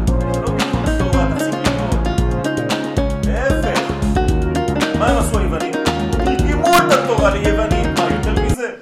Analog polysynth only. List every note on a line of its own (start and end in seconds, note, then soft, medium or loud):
0.07 0.82 C#4 loud
0.07 0.82 F4 medium
0.07 0.83 G#4 medium
0.07 0.83 C5 loud
1.39 1.95 C#4 medium
1.39 1.95 F4 medium
1.39 1.95 G#4 medium
1.39 1.96 C5 medium
2.18 2.93 C#4 medium
2.18 2.93 F4 medium
2.18 2.93 G#4 medium
2.18 2.93 C5 medium
3.49 4.06 C#4 medium
3.49 4.06 F4 medium
3.49 4.06 G#4 medium
3.49 4.06 C5 medium
4.28 5.03 C#4 medium
4.28 5.03 F4 medium
4.28 5.03 F#4 medium
4.28 5.04 A#4 medium
5.60 6.16 C#4 medium
5.60 6.16 F4 medium
5.60 6.16 F#4 medium
5.60 6.17 A#4 medium
6.38 7.14 F#3 medium
6.38 7.14 C#4 medium
6.38 7.14 F4 medium
6.38 7.14 A#4 medium
7.71 8.27 C#4 medium
7.71 8.27 F4 medium
7.71 8.27 F#4 medium
7.71 8.27 A#4 medium
8.49 8.54 C#4 medium
8.49 8.54 F#4 medium
8.49 8.54 A#4 medium
8.49 8.54 F5 medium